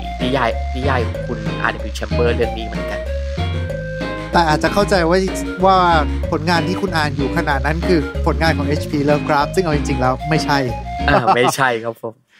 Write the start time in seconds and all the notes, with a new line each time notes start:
Already playing: A#1
0.03 F5
0.19 F4 A#4 C#5 D#5, high conga, short guiro
0.36 C#5, short guiro
0.51 C#2 F5, cowbell, high conga, long guiro
0.83 F2 F4 A#4 C5, high conga, low timbale, short guiro
0.99 C#5, high conga, short guiro
1.15 G#1 C5, cowbell, high conga, long guiro
1.31 low conga
1.46 D#4 G#4 C5, high conga, short guiro
1.63 short guiro
1.79 C2, cowbell, high conga, long guiro
2.10 D#2 D#4 G#4 D#5, high conga, low conga, short guiro
2.26 high conga, short guiro
2.42 A#1 G5, cowbell, high conga, long guiro
2.58 F5
2.74 F4 A#4 C#5 D#5, high conga, short guiro
2.90 short guiro
3.05 C#2 C#5, cowbell, high conga, long guiro
3.37 F2 F4 A#4 C#5 F5, high conga, short guiro
3.52 C5, high conga, short guiro
3.69 G#1, cowbell, high conga, long guiro
4.01 D#4 G#4 C5, high conga, short guiro
4.17 short guiro
4.33 C2, cowbell, high conga, high timbale, long guiro
4.49 high conga, high timbale
4.64 G#1 D#4 G#4 C5, high conga, low conga, short guiro
4.81 A#1, high conga, low timbale, short guiro
4.96 A#1, cowbell, high conga, long guiro
5.28 C#4 F4 A#4 D#5, high conga, short guiro
5.45 A#4, short guiro
5.60 A#1 G#4, cowbell, high conga, long guiro
5.74 F4, high conga
5.91 C#2 C#4 F4 A#4, high conga, short guiro
6.08 short guiro
6.23 G1, cowbell, high conga, long guiro
6.55 D4 G4 B4, high conga, short guiro
6.72 short guiro
6.87 G1, cowbell, high conga, long guiro
7.03 high conga
7.19 B1 D4 G4 B4, high conga, low conga, short guiro
7.34 high conga, short guiro
7.51 C#2, cowbell, high conga, long guiro
7.81 C#4 F4 G#4 D#5, high conga, short guiro
7.98 A#4, short guiro
8.14 C#2 G#4, cowbell, high conga, long guiro
8.30 F4, high conga
8.45 F2 C#4 F4 G#4, high conga, short guiro
8.61 high conga, short guiro
8.76 G#1, cowbell, high conga, long guiro
8.93 low conga
9.08 C4 D#4 G#4, high conga, short guiro
9.25 C5, short guiro
9.40 G#1 D#5, cowbell, high conga, long guiro
9.56 F5
9.71 C2 C4 D#4 G#4 G5, high conga, low conga, short guiro
9.88 G#5, high conga, short guiro
10.04 A#1, cowbell, high conga, long guiro
10.20 F5
10.34 C#4 F4 A#4, high conga, short guiro
10.51 D#5, short guiro
10.68 A#1 G#5, cowbell, high conga, long guiro
10.84 F5
10.99 C#2 C#4 F4 A#4, high conga, short guiro